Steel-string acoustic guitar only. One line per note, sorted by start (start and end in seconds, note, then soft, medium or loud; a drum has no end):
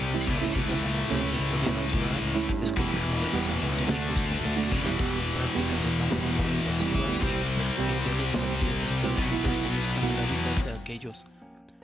0.00 muted steel-string acoustic guitar stroke soft
0.14 0.29 E3 medium
0.14 0.28 G3 medium
0.14 0.28 C4 medium
0.14 0.28 E4 medium
0.41 0.53 E3 medium
0.41 0.54 A3 medium
0.41 0.54 C#4 medium
0.41 0.54 E4 medium
0.54 0.73 E3 medium
0.54 0.73 A3 medium
0.54 0.73 C#4 medium
0.54 0.74 E4 medium
1.10 1.28 E3 medium
1.10 1.29 A3 medium
1.10 1.29 C#4 medium
1.10 1.29 E4 medium
1.65 1.84 E3 medium
1.65 1.84 A3 medium
1.65 1.84 C#4 medium
1.65 1.84 E4 medium
2.21 muted steel-string acoustic guitar stroke soft
2.35 2.54 E3 medium
2.35 2.54 A3 medium
2.35 2.54 C#4 medium
2.35 2.53 E4 medium
2.62 2.75 E3 medium
2.62 2.76 A3 medium
2.62 2.77 C#4 medium
2.62 2.77 E4 medium
2.76 2.95 E3 medium
2.76 2.95 G3 medium
2.76 2.95 B3 medium
2.76 2.95 G4 medium
3.32 3.50 E3 medium
3.32 3.51 G3 medium
3.32 3.51 B3 medium
3.32 3.51 G4 medium
3.87 4.06 D3 medium
3.87 4.06 A3 medium
3.87 4.06 D4 medium
3.87 4.06 F#4 medium
4.43 muted steel-string acoustic guitar stroke soft
4.56 4.72 D3 medium
4.56 4.72 A3 medium
4.56 4.71 D4 medium
4.56 4.71 F#4 medium
4.84 4.97 E3 medium
4.84 4.98 G3 medium
4.84 4.98 B3 medium
4.84 4.98 G4 medium
4.98 5.17 E3 medium
4.98 5.17 G3 medium
4.98 5.18 B3 medium
4.98 5.18 G4 medium
5.54 5.73 E3 medium
5.54 5.73 G3 medium
5.54 5.73 B3 medium
5.54 5.73 G4 medium
6.10 6.28 E3 medium
6.10 6.29 G3 medium
6.10 6.29 B3 medium
6.10 6.29 G4 medium
6.66 muted steel-string acoustic guitar stroke soft
6.80 6.99 E3 medium
6.80 6.99 G3 medium
6.80 6.99 B3 medium
6.80 6.98 G4 medium
7.07 7.20 E3 medium
7.07 7.20 G3 medium
7.07 7.22 B3 medium
7.07 7.22 G4 medium
7.21 7.40 E3 medium
7.21 7.40 G3 medium
7.21 7.40 C4 medium
7.21 7.41 G4 medium
7.77 7.96 E3 medium
7.77 7.96 G3 medium
7.77 7.96 C4 medium
7.77 7.96 G4 medium
8.33 8.52 E3 medium
8.33 8.52 G3 medium
8.33 8.52 C4 medium
8.33 8.52 G4 medium
8.89 muted steel-string acoustic guitar stroke soft
9.04 9.18 E3 medium
9.04 9.18 G3 medium
9.04 9.18 C4 medium
9.04 9.18 G4 medium
9.31 9.45 E3 medium
9.31 9.45 B3 medium
9.31 9.45 E4 medium
9.31 9.45 F#4 medium
9.46 9.64 E3 medium
9.46 9.64 B3 medium
9.46 9.64 E4 medium
9.46 9.64 F#4 medium
10.02 10.20 E3 medium
10.02 10.20 B3 medium
10.02 10.20 E4 medium
10.02 10.20 F#4 medium